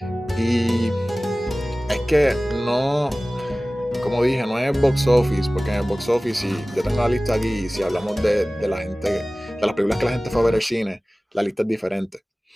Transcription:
0.00 0.14 F#2 medium
0.00 1.43 B2 medium
0.00 0.27 A3 medium
0.00 0.24 F#4 medium
0.28 1.06 F#2 loud
0.28 0.67 F#3 medium
0.28 0.68 A4 medium
0.68 1.06 A3 medium
0.68 1.05 B4 loud
1.08 1.47 F#3 medium
1.08 1.15 G#4 medium
1.16 1.22 A4 medium
1.23 1.50 G#4 medium
1.47 2.52 B1 loud
1.47 2.27 B2 medium
1.51 1.89 A#4 medium
1.88 2.27 G#3 medium
1.88 1.99 B4 medium
2.24 2.29 A#4 medium
2.28 2.67 B2 medium
2.28 3.11 G#4 medium
2.68 3.08 G#3 medium
3.09 3.36 B1 medium
3.09 3.49 B2 medium
3.09 3.94 B4 loud
3.50 4.31 B1 medium
3.50 3.91 G#3 medium
3.91 4.32 B2 medium
3.91 4.72 A#4 medium
4.34 4.73 G#3 medium
4.73 5.82 C#2 medium
4.73 5.57 C#3 medium
4.73 5.17 G#4 medium
5.15 5.56 G#3 soft
5.15 5.58 F#4 medium
5.58 5.98 C#3 medium
5.58 5.64 F4 medium
5.65 5.72 F4 medium
5.74 5.80 F4 medium
5.82 5.87 F4 medium
5.88 5.95 F4 medium
5.98 6.41 G#3 soft
5.98 6.04 F4 soft
6.06 6.12 F4 medium
6.13 6.19 F4 soft
6.22 6.27 F4 medium
6.29 6.34 F4 soft
6.35 6.41 F4 medium
6.40 6.68 G#1 medium
6.40 6.83 C#3 medium
6.40 6.49 F4 soft
6.50 6.56 F4 medium
6.58 6.64 F4 medium
6.68 6.73 F4 medium
6.80 6.86 A#4 medium
6.84 7.70 G#1 medium
6.84 7.28 G#3 soft
6.90 7.32 G#4 medium
7.29 7.72 C#3 soft
7.34 7.76 A#4 medium
7.74 8.16 G#3 soft
7.74 7.81 B4 medium
7.82 7.88 C#5 medium
7.90 8.08 B4 medium
8.08 8.16 D#5 medium
8.16 9.30 D#2 medium
8.16 10.59 D#3 medium
8.16 9.05 C#5 medium
8.59 9.02 A#3 medium
9.03 9.46 F#4 medium
9.03 9.94 D#5 medium
9.48 9.89 A#3 soft
9.90 10.17 A#1 medium
9.90 10.30 F#4 medium
9.90 10.59 A#4 loud
10.32 10.59 A#1 medium
10.32 10.59 A#3 medium

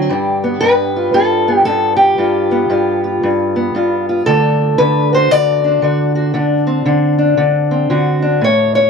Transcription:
0.00 0.10 F#3 medium
0.00 0.11 C4 soft
0.00 0.96 D4 soft
0.09 0.62 G2 medium
0.09 2.16 G3 medium
0.09 0.60 G4 soft
0.44 1.47 B3 soft
0.61 1.14 G2 medium
0.61 1.14 B4 loud
0.96 2.17 F4 soft
1.14 1.65 G2 medium
1.14 1.64 A4 medium
1.48 2.17 B3 soft
1.65 2.16 G2 medium
1.65 1.96 A4 medium
1.97 4.25 G4 medium
2.18 2.68 G2 medium
2.18 2.69 F4 soft
2.51 3.55 B3 soft
2.70 3.22 G2 medium
2.70 3.03 F4 soft
3.04 3.75 F4 soft
3.23 3.73 G2 medium
3.56 4.25 B3 soft
3.75 4.24 G2 medium
3.75 4.08 F4 soft
4.09 4.25 F4 soft
4.26 4.79 D3 medium
4.26 7.78 A3 soft
4.26 5.63 D4 soft
4.26 5.11 A4 loud
4.78 5.31 D3 medium
4.78 5.13 B4 loud
5.13 5.82 F#4 soft
5.13 5.31 C5 loud
5.31 5.81 D3 medium
5.31 7.90 D5 loud
5.64 6.33 D4 soft
5.82 6.32 D3 medium
5.82 6.14 F#4 soft
6.15 6.32 F#4 soft
6.34 6.84 D3 medium
6.34 6.85 D4 soft
6.67 7.70 C4 soft
6.86 7.36 D3 medium
6.86 7.17 D4 soft
7.19 8.21 D4 soft
7.37 7.89 D3 medium
7.71 8.40 C4 soft
7.90 8.39 D3 medium
7.90 8.42 F#4 soft
8.22 8.40 D4 soft
8.41 8.90 A2 medium
8.41 8.74 C#5 loud
8.75 8.90 C#5 medium

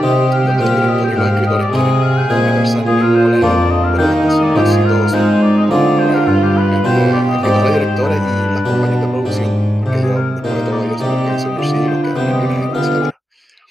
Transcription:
0.00 0.56 C3 soft
0.00 0.60 C3 medium
0.00 0.44 C4 soft
0.00 1.69 G4 medium
0.00 0.44 G4 soft
0.00 0.31 D#5 medium
0.32 0.48 F5 medium
0.47 0.61 G5 medium
0.59 1.15 A#2 medium
0.59 1.13 A#2 medium
0.59 1.01 C4 soft
0.59 1.02 G4 medium
0.59 0.90 F5 medium
0.88 1.02 D#5 medium
1.04 1.19 G5 medium
1.16 1.71 G#2 medium
1.16 1.69 G#2 medium
1.16 1.45 F5 medium
1.46 1.62 D#5 medium
1.61 1.74 D5 medium
1.72 2.29 C3 medium
1.72 2.26 C3 medium
1.72 2.14 C4 soft
1.72 2.14 D#4 soft
1.72 2.84 G#4 medium
1.72 2.14 G#4 medium
1.72 2.04 D#5 medium
2.03 2.19 F5 medium
2.17 2.29 G5 medium
2.30 2.82 A#2 medium
2.30 2.85 A#2 medium
2.30 2.71 C4 soft
2.30 2.71 D#4 soft
2.30 2.71 G#4 medium
2.30 2.66 G#5 loud
2.86 3.39 A#2 medium
2.86 3.44 F4 medium
2.86 3.03 G#4 loud
3.01 3.16 A#4 medium
3.15 3.43 C5 medium
3.42 3.95 F2 medium
3.42 4.01 F2 medium
3.42 3.83 A#3 soft
3.42 3.83 D4 soft
3.42 3.98 D4 medium
3.42 3.83 F4 medium
3.42 3.72 D5 medium
3.71 3.86 D#5 medium
3.84 3.98 F5 medium
3.98 4.52 D#3 medium
3.98 4.58 D#3 medium
3.98 4.52 A#3 medium
3.98 4.53 D4 medium
3.98 4.58 D#4 medium
3.98 4.53 G4 medium
3.98 4.11 G5 loud
4.27 4.45 D#5 medium
4.43 4.58 D5 medium
4.56 5.09 G#2 medium
4.56 5.13 G#2 medium
4.56 5.12 G#3 medium
4.56 5.13 F4 medium
4.56 4.73 G4 loud
4.71 4.87 G#4 medium
4.86 5.15 A#4 medium
5.13 5.66 G#3 medium
5.13 5.72 G#3 medium
5.13 5.54 C4 soft
5.13 5.72 D#4 medium
5.13 5.55 D#4 soft
5.13 5.55 G#4 medium
5.13 5.43 C5 medium
5.42 5.56 D5 medium
5.57 5.64 D#5 medium
5.70 6.28 D3 medium
5.70 6.24 D3 medium
5.70 6.24 C4 soft
5.70 6.87 F4 medium
5.70 6.24 F4 soft
5.70 6.24 G#4 soft
5.70 6.00 D5 medium
5.99 6.16 C5 medium
6.14 6.29 A#4 medium
6.27 6.85 G2 medium
6.27 6.81 G2 medium
6.27 6.45 F4 medium
6.43 6.58 G4 medium
6.57 6.87 B4 medium
6.84 7.39 B2 soft
6.84 7.43 B2 medium
6.84 7.27 D4 soft
6.84 7.27 F4 soft
6.84 7.27 G4 soft
6.84 8.02 G4 medium
6.84 7.13 C5 medium
7.13 7.20 D5 medium
7.29 7.42 D#5 medium
7.43 8.00 G#2 medium
7.43 8.06 G#2 medium
7.43 8.02 G#3 medium
7.43 8.00 C4 soft
7.43 8.00 D#4 soft
7.43 8.00 C5 soft
7.43 7.75 D5 medium
7.73 8.05 C5 medium
8.02 8.62 G2 soft
8.02 8.66 G2 medium
8.02 9.52 D4 medium
8.02 9.25 B4 medium
8.65 9.22 B2 soft
8.65 9.25 B2 medium
8.65 9.09 D4 soft
8.65 9.09 G4 soft
9.25 9.81 G#2 medium
9.25 9.85 G#2 medium
9.25 9.69 D4 soft
9.25 9.69 G4 soft
9.86 10.39 C3 soft
9.86 9.99 G4 medium
10.02 10.15 G#4 medium
10.15 10.28 A#4 medium
10.42 11.00 A#2 soft
10.42 10.97 A#2 soft
10.42 11.01 D#4 soft
10.42 10.85 D#4 soft
10.42 10.86 G4 soft
10.42 10.71 C5 medium
10.72 10.78 D5 medium
10.88 10.94 D#5 medium
10.99 11.54 C3 soft
10.99 11.58 C3 soft
10.99 11.42 D#4 soft
10.99 11.59 G4 medium
10.99 11.43 G4 soft
10.99 11.28 D5 medium
11.29 11.35 C5 medium
11.44 11.59 D#5 medium
11.57 12.15 D3 medium
11.57 12.12 D3 soft
11.57 12.15 F4 medium
11.57 11.89 D5 medium
11.88 12.02 C5 medium
12.03 12.18 B4 medium
12.16 12.70 C3 soft
12.16 12.73 C3 soft
12.16 12.57 B3 soft
12.16 12.58 G4 soft
12.16 12.72 G4 soft
12.16 12.33 C5 medium
12.32 12.48 D#5 medium
12.46 12.60 D5 medium
12.60 12.75 D#5 medium
12.73 13.11 D3 medium
12.73 13.11 D3 soft
12.73 13.11 B3 soft
12.73 13.03 F4 medium
12.73 13.11 G4 soft
12.73 13.11 F5 medium
13.01 13.11 G#4 soft

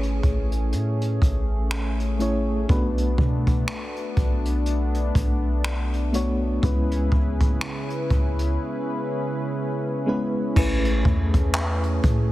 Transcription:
0.00 0.21 G#1 loud
0.00 2.19 A3 medium
0.00 6.59 A3 medium
0.00 2.20 C#4 medium
0.00 2.65 C#4 medium
0.00 2.20 E4 medium
0.00 2.21 G#4 medium
0.00 2.65 G#4 medium
0.00 2.71 B4 medium
0.00 2.22 C#5 medium
0.00 closed hi-hat soft
0.23 0.75 A1 loud
0.23 kick medium
0.23 closed hi-hat medium
0.52 closed hi-hat medium
0.72 1.20 A2 loud
0.72 closed hi-hat medium
1.01 closed hi-hat soft
1.22 2.65 A1 loud
1.22 kick medium
1.22 closed hi-hat medium
1.71 finger snap loud
1.71 closed hi-hat medium
2.00 closed hi-hat soft
2.19 2.61 A3 medium
2.19 2.61 C#4 medium
2.19 2.61 E4 medium
2.19 2.62 G#4 medium
2.19 2.62 C#5 medium
2.19 closed hi-hat medium
2.68 3.17 B1 loud
2.68 4.28 A3 medium
2.68 4.29 B3 medium
2.68 6.59 B3 medium
2.68 4.29 D4 medium
2.68 6.59 D4 medium
2.68 4.29 F#4 medium
2.68 4.30 B4 medium
2.68 kick loud
2.68 closed hi-hat medium
2.98 closed hi-hat soft
3.18 3.66 B2 loud
3.18 kick medium
3.47 kick medium
3.47 closed hi-hat soft
3.68 finger snap loud
3.68 closed hi-hat medium
3.96 closed hi-hat soft
4.17 5.11 B1 loud
4.17 kick medium
4.17 closed hi-hat medium
4.45 closed hi-hat medium
4.66 closed hi-hat medium
4.94 closed hi-hat soft
5.15 6.59 B1 loud
5.15 kick medium
5.15 closed hi-hat medium
5.64 finger snap loud
5.64 closed hi-hat medium
5.93 closed hi-hat soft
6.13 6.54 A3 medium
6.13 6.54 B3 medium
6.13 6.55 D4 medium
6.13 6.55 F#4 medium
6.13 6.55 C#5 medium
6.13 closed hi-hat medium
6.62 7.10 C#2 loud
6.62 10.53 C#3 medium
6.62 8.22 G#3 medium
6.62 8.22 B3 medium
6.62 8.22 C#4 medium
6.62 10.53 C#4 medium
6.62 10.52 E4 medium
6.62 8.23 E4 medium
6.62 10.53 G#4 medium
6.62 10.53 B4 medium
6.62 8.23 B4 medium
6.62 kick loud
6.62 closed hi-hat medium
6.91 closed hi-hat soft
7.12 7.59 C#2 loud
7.12 kick medium
7.41 kick medium
7.41 closed hi-hat soft
7.61 finger snap loud
7.61 closed hi-hat medium
7.90 closed hi-hat soft
8.10 8.58 C#2 loud
8.10 kick medium
8.10 closed hi-hat medium
8.39 closed hi-hat soft
10.06 10.48 G#3 medium
10.06 10.48 B3 medium
10.06 10.48 C#4 medium
10.06 10.49 E4 medium
10.06 10.49 B4 medium
10.56 11.04 A1 loud
10.56 12.15 A3 medium
10.56 12.32 A3 medium
10.56 12.16 C#4 medium
10.56 12.32 C#4 medium
10.56 12.16 E4 medium
10.56 12.32 G#4 medium
10.56 12.16 G#4 medium
10.56 12.17 B4 loud
10.56 kick loud
10.56 crash loud
10.85 closed hi-hat soft
11.05 12.00 E2 loud
11.05 kick medium
11.34 kick medium
11.34 closed hi-hat medium
11.55 clap loud
11.55 closed hi-hat medium
11.83 closed hi-hat soft
12.03 12.32 A2 loud
12.03 kick medium
12.03 closed hi-hat medium

